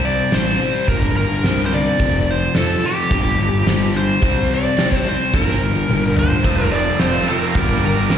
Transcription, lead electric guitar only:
0.05 0.33 D5 medium
0.35 0.88 C5 medium
0.88 1.15 A#4 medium
1.17 1.65 A#4 medium
1.66 1.72 C5 medium
1.74 2.30 D5 loud
2.31 2.55 C5 medium
2.57 2.85 A4 medium
2.86 3.92 G4 medium
3.97 4.53 C5 medium
4.54 4.98 D5 medium
4.98 5.09 C5 medium
5.09 5.35 C5 medium
5.35 6.14 A#4 medium
6.19 6.63 C5 medium
6.63 6.75 A#4 medium
6.71 7.01 D5 medium
6.99 7.26 C5 medium
7.29 7.84 A#4 medium
7.85 8.17 A#4 medium

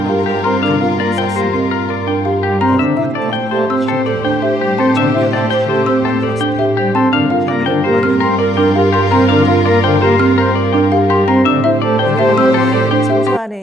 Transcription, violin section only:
0.00 2.57 F4 medium
0.00 2.58 A#4 medium
2.79 6.91 G4 medium
2.79 6.91 C5 medium
7.13 11.25 F4 medium
7.13 11.25 A#4 medium
11.45 13.38 G4 medium
11.45 13.38 C5 loud

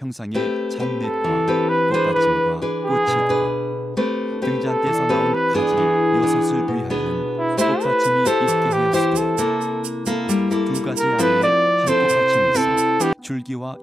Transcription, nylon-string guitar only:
0.34 1.23 A3 medium
0.34 0.76 C4 soft
0.34 0.76 G4 soft
0.34 0.76 B4 medium
0.79 1.44 C4 soft
0.79 1.44 G4 soft
0.79 1.44 B4 soft
1.24 2.13 E3 medium
1.48 1.89 C4 medium
1.48 1.89 G4 soft
1.48 1.89 B4 soft
1.94 2.57 D4 medium
1.94 2.57 G#4 medium
1.94 2.58 B4 medium
2.16 3.04 E3 medium
2.62 3.25 D4 soft
2.62 3.25 G#4 soft
2.62 3.25 B4 soft
3.07 3.94 B2 medium
3.29 3.93 D4 soft
3.29 3.93 G#4 medium
3.29 3.93 B4 medium
3.97 4.84 A3 medium
3.97 4.38 C4 medium
3.97 4.38 G4 soft
3.97 4.38 B4 medium
4.42 4.86 C4 soft
4.42 4.86 G4 soft
4.42 4.87 B4 soft
4.87 5.75 E3 medium
5.09 5.51 C4 medium
5.09 5.51 G4 medium
5.09 5.51 B4 medium
5.54 6.18 B3 medium
5.54 6.19 D4 medium
5.54 6.19 G#4 medium
5.77 6.65 E3 medium
6.23 6.67 B3 soft
6.23 6.67 D4 soft
6.23 6.68 G#4 soft
6.68 7.56 B2 medium
6.90 7.54 B3 medium
6.90 7.54 D4 medium
6.90 7.54 G#4 medium
7.57 8.46 A3 medium
7.57 8.02 E4 medium
7.57 8.03 G4 soft
7.57 8.03 C5 medium
8.25 8.90 E4 medium
8.25 8.90 G4 medium
8.25 8.90 C5 medium
8.48 9.36 E3 medium
8.93 9.35 E4 medium
8.93 9.35 G4 medium
8.93 9.35 C5 medium
9.38 10.26 C3 medium
9.38 10.02 A#3 medium
9.38 10.03 E4 soft
9.38 10.03 A4 medium
10.06 10.48 A#3 medium
10.06 10.48 E4 medium
10.06 10.48 A4 medium
10.29 11.17 G3 medium
10.51 11.15 A#3 medium
10.51 11.15 E4 medium
10.51 11.16 A4 medium
11.18 12.07 F3 medium
11.18 11.64 C4 medium
11.18 11.64 E4 soft
11.18 11.64 A4 medium
11.87 12.51 C4 medium
11.87 12.51 E4 medium
11.87 12.51 A4 medium
12.10 12.98 C3 medium
12.54 12.96 C4 medium
12.54 12.96 E4 medium
12.54 12.97 A4 medium
13.00 13.13 E3 medium
13.00 13.13 B3 medium
13.00 13.13 D4 medium

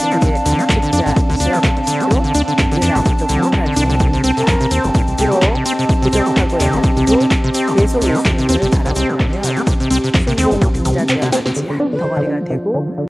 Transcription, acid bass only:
0.00 0.13 D4 medium
0.12 0.17 D3 medium
0.22 0.29 C3 medium
0.46 0.60 D3 medium
0.59 0.65 D4 medium
0.69 0.77 D3 medium
0.83 0.91 D3 medium
0.93 1.00 D4 loud
1.06 1.12 D3 medium
1.17 1.21 D3 medium
1.30 1.36 D3 loud
1.40 1.55 D4 medium
1.53 1.59 D3 medium
1.64 1.71 C3 medium
1.87 2.02 D3 medium
2.01 2.06 D4 medium
2.11 2.18 D3 medium
2.24 2.33 D3 medium
2.35 2.42 D4 loud
2.48 2.54 D3 medium
2.58 2.63 D3 medium
2.72 2.77 D3 loud
2.82 2.97 D4 medium
2.95 3.01 D3 medium
3.05 3.13 C3 medium
3.29 3.44 D3 medium
3.42 3.48 D4 medium
3.53 3.60 D3 medium
3.66 3.75 D3 medium
3.76 3.84 D4 loud
3.90 3.95 D3 medium
4.00 4.07 C3 medium
4.13 4.22 C3 medium
4.24 4.31 C4 loud
4.37 4.43 C3 medium
4.47 4.52 C3 medium
4.61 4.66 C3 loud
4.71 4.86 C4 medium
4.84 4.90 C3 medium
4.95 5.02 A#2 medium
5.18 5.33 C3 medium
5.32 5.37 C4 medium
5.42 5.49 C3 medium
5.55 5.64 C3 medium
5.65 5.73 C4 loud
5.79 5.84 C3 medium
5.89 5.93 C3 medium
6.02 6.08 C3 loud
6.13 6.27 C4 medium
6.26 6.32 C3 medium
6.36 6.44 A#2 medium
6.60 6.75 C3 medium
6.73 6.79 C4 medium
6.83 6.91 C3 medium
6.97 7.05 C3 medium
7.07 7.14 C4 loud
7.20 7.26 C3 medium
7.31 7.35 C3 medium
7.44 7.50 C3 loud
7.54 7.69 C4 medium
7.68 7.73 C3 medium
7.78 7.85 A#2 medium
8.02 8.16 C3 medium
8.15 8.21 C4 medium
8.25 8.33 C3 medium
8.38 8.47 C3 medium
8.49 8.56 C4 loud
8.62 8.68 C3 medium
8.72 8.77 C3 medium
8.86 8.91 C3 loud
8.96 9.11 C4 medium
9.09 9.15 C3 medium
9.20 9.27 A#2 medium
9.43 9.58 C3 medium
9.57 9.62 C4 medium
9.67 9.74 C3 medium
9.80 9.89 C3 medium
9.90 9.98 C4 loud
10.04 10.10 C3 medium
10.14 10.19 C3 medium
10.27 10.33 C3 loud
10.38 10.52 C4 medium
10.51 10.57 C3 medium
10.61 10.69 A#2 medium
10.85 11.00 C3 medium
10.98 11.04 C4 medium
11.09 11.16 C3 medium
11.22 11.31 C3 medium
11.32 11.40 C4 loud
11.46 11.51 C3 medium
11.56 11.63 D3 medium
11.69 11.78 D3 medium
11.80 11.87 D4 loud
11.93 11.99 D3 medium
12.03 12.08 D3 medium
12.16 12.22 D3 loud
12.27 12.41 D4 medium
12.40 12.46 D3 medium
12.50 12.58 C3 medium
12.74 12.89 D3 medium
12.87 12.93 D4 medium
12.98 13.05 D3 medium

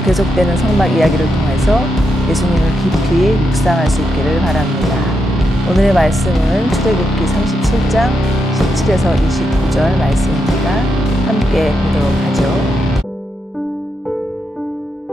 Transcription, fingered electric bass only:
0.09 0.82 C1 medium
1.04 1.76 D#1 medium
1.97 2.70 C1 medium
2.93 3.65 G1 medium
3.87 4.60 D#1 medium
4.82 5.54 A#1 medium
5.76 6.49 D#1 medium
6.71 7.43 C1 medium
7.64 8.37 C1 loud
8.60 9.32 D#1 medium
9.53 10.26 C1 medium
10.49 11.21 G1 loud
11.42 12.15 D#1 loud
12.38 13.03 A#1 medium

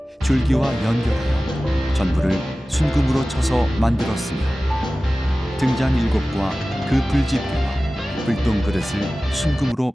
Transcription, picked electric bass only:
0.22 0.41 G1 medium
0.43 0.62 G1 medium
0.62 1.02 A#1 medium
1.05 1.25 C2 medium
1.26 1.46 G1 medium
1.48 1.67 G1 medium
1.68 1.88 C2 medium
1.89 2.08 G1 loud
2.10 2.29 G1 medium
2.31 2.50 C2 loud
2.52 muted picked electric bass stroke soft
2.73 2.92 D2 medium
2.94 3.33 G1 medium
3.37 3.55 C2 medium
3.57 3.76 G1 medium
3.78 3.97 G1 medium
3.99 4.37 A#1 medium
4.41 4.60 C2 medium
4.61 4.81 G1 medium
4.83 5.02 G1 medium
5.03 5.22 C2 medium
5.24 5.63 F1 medium
5.67 5.86 C2 medium
5.87 6.06 A#1 medium
6.08 6.47 D2 medium
6.50 6.89 G1 medium
6.92 7.11 G1 medium
7.13 7.32 A#1 medium
7.33 7.53 G1 medium
7.54 7.74 C2 medium
7.76 7.95 G1 medium
7.96 8.15 G1 medium
8.17 8.36 G1 medium
8.38 8.58 A#1 medium
8.60 8.78 G1 medium
8.79 8.99 F1 medium
9.00 9.20 G1 medium
9.22 9.42 C2 medium
9.43 9.63 G1 medium
9.65 9.72 A#1 medium

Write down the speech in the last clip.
줄기와 연결하여 전부를 순금으로 쳐서 만들었으며 등잔 일곱과 그 불집게와 불똥 그릇을 순금으로